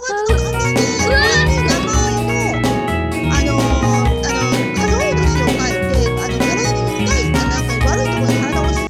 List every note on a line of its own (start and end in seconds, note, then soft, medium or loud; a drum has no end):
0.29 0.61 B1 medium
0.29 1.46 B2 medium
0.29 1.00 A#4 medium
0.29 0.53 D#5 medium
0.29 kick loud
0.29 closed hi-hat medium
0.42 closed hi-hat soft
0.53 1.23 F#4 soft
0.53 0.65 A#4 medium
0.53 closed hi-hat medium
0.64 0.85 B2 medium
0.64 0.76 C#5 medium
0.64 closed hi-hat soft
0.76 1.47 D#4 medium
0.76 0.99 B4 medium
0.76 snare loud
0.76 closed hi-hat medium
0.99 1.21 F#2 medium
0.99 2.64 F#3 medium
0.99 1.94 G#4 medium
0.99 1.11 C#5 medium
0.99 closed hi-hat medium
1.11 1.21 D#5 medium
1.11 kick medium
1.11 closed hi-hat soft
1.22 1.71 F#4 medium
1.22 1.34 C#5 medium
1.22 closed hi-hat medium
1.34 1.66 D#2 medium
1.34 1.45 B4 medium
1.45 1.91 B2 medium
1.45 2.21 D#4 medium
1.45 1.57 A#4 medium
1.45 kick medium
1.45 closed hi-hat medium
1.58 1.70 B4 medium
1.58 closed hi-hat soft
1.70 1.80 B1 medium
1.70 1.98 F#4 soft
1.70 1.94 C#5 medium
1.70 snare loud
1.70 closed hi-hat medium
1.93 2.48 A#1 medium
1.93 3.11 A#2 medium
1.93 2.17 F#4 medium
1.93 2.65 G#4 medium
1.93 kick medium
1.93 closed hi-hat medium
2.05 closed hi-hat soft
2.17 2.88 E4 medium
2.17 closed hi-hat medium
2.28 2.53 C#5 medium
2.28 closed hi-hat soft
2.40 3.13 D#4 soft
2.40 closed hi-hat medium
2.52 2.74 A#1 medium
2.52 2.65 E5 medium
2.64 4.76 F#3 medium
2.64 3.58 G#4 medium
2.64 2.88 C#5 medium
2.64 snare loud
2.64 closed hi-hat medium
2.88 3.09 E1 medium
2.88 3.36 E4 medium
2.88 3.12 E5 medium
2.88 closed hi-hat medium
3.12 3.80 A#2 medium
3.12 4.53 D#4 medium
3.12 3.23 C#5 medium
3.12 closed hi-hat medium
3.23 3.34 D#2 medium
3.23 3.35 A#4 medium
3.23 closed hi-hat soft
3.35 3.80 E4 medium
3.35 3.59 C#5 medium
3.35 kick medium
3.35 closed hi-hat medium
3.46 3.68 A#1 medium
3.46 closed hi-hat soft
3.58 3.70 G#4 medium
3.58 3.82 A#4 medium
3.58 snare medium
3.58 closed hi-hat medium
3.70 3.82 B4 soft
3.70 kick medium
3.82 4.07 A#2 medium
3.82 4.03 A#2 medium
3.82 4.06 G#4 medium
3.82 3.93 D#5 medium
3.82 open hi-hat medium
3.94 4.05 C#5 medium
3.94 closed hi-hat soft
4.05 4.37 B1 medium
4.05 5.22 B2 medium
4.05 4.77 A#4 medium
4.05 4.29 D#5 medium
4.05 kick loud
4.05 closed hi-hat medium
4.17 closed hi-hat soft
4.29 5.01 F#4 soft
4.29 4.41 A#4 medium
4.29 closed hi-hat medium
4.40 4.62 B2 medium
4.40 4.53 C#5 medium
4.40 closed hi-hat soft
4.52 5.23 D#4 medium
4.52 4.77 B4 medium
4.52 snare loud
4.52 closed hi-hat medium
4.76 4.97 F#2 medium
4.76 6.64 F#3 medium
4.76 5.70 G#4 medium
4.76 4.88 C#5 medium
4.76 closed hi-hat medium
4.88 4.99 D#5 medium
4.88 kick medium
4.88 closed hi-hat soft
5.00 5.47 F#4 medium
5.00 5.11 C#5 medium
5.00 closed hi-hat medium
5.11 5.43 D#2 medium
5.11 5.24 B4 medium
5.23 5.91 B2 medium
5.23 6.41 D#4 medium
5.23 5.35 A#4 medium
5.23 kick medium
5.23 closed hi-hat medium
5.35 5.47 B4 medium
5.35 closed hi-hat soft
5.46 5.67 B1 medium
5.46 6.17 F#4 medium
5.46 5.70 C#5 medium
5.46 snare loud
5.46 closed hi-hat medium
5.70 5.94 F#4 medium
5.70 5.94 C#5 medium
5.70 closed hi-hat medium
5.82 5.92 F#2 medium
5.82 closed hi-hat soft
5.94 6.15 B1 medium
5.94 7.09 B2 medium
5.94 6.64 A#4 medium
5.94 kick medium
5.94 closed hi-hat medium
6.06 6.29 C#5 medium
6.06 closed hi-hat soft
6.17 6.87 F#4 medium
6.17 closed hi-hat medium
6.28 6.50 B1 medium
6.28 6.40 D#5 medium
6.28 snare soft
6.40 6.87 D#4 medium
6.40 6.64 B4 medium
6.40 snare loud
6.40 closed hi-hat medium
6.64 6.85 A#1 medium
6.64 8.52 F#3 medium
6.64 7.81 G#4 medium
6.64 6.88 D#5 medium
6.64 closed hi-hat soft
6.87 6.99 D#4 medium
6.87 6.99 B4 medium
6.87 closed hi-hat medium
6.99 7.10 G#2 medium
6.99 7.82 F#4 soft
6.99 7.10 A#4 medium
6.99 closed hi-hat soft
7.10 7.55 B2 medium
7.10 8.08 D#4 medium
7.10 7.34 C#5 medium
7.10 kick medium
7.10 closed hi-hat medium
7.23 7.33 D#2 medium
7.23 closed hi-hat soft
7.34 7.56 C#2 medium
7.34 7.58 C#3 medium
7.34 7.57 A#4 medium
7.34 snare medium
7.34 closed hi-hat medium
7.46 kick medium
7.57 7.81 B1 medium
7.57 7.81 B2 medium
7.57 7.69 D#5 medium
7.57 open hi-hat medium
7.70 7.80 C#5 medium
7.70 closed hi-hat soft
7.81 8.13 A#1 medium
7.81 8.87 A#2 medium
7.81 8.53 G#4 medium
7.81 8.05 D#5 medium
7.81 kick medium
7.81 closed hi-hat medium
7.93 closed hi-hat soft
8.05 8.77 E4 medium
8.05 8.17 A#4 medium
8.05 closed hi-hat medium
8.17 8.38 A#2 medium
8.17 8.29 C#5 soft
8.17 closed hi-hat soft
8.29 8.87 D#4 medium
8.29 8.52 B4 medium
8.29 snare loud
8.29 closed hi-hat medium
8.52 8.73 C#2 medium
8.52 8.87 F#3 medium
8.52 8.87 G#4 medium
8.52 8.64 C#5 medium
8.52 closed hi-hat soft
8.64 8.76 D#5 medium
8.64 kick medium
8.64 closed hi-hat soft
8.76 8.87 E4 medium
8.76 8.87 C#5 medium
8.76 closed hi-hat medium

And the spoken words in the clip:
人型の紙でこれに名前とあのー、あの数え年を書いてあの体に痛いなんか悪いところに体を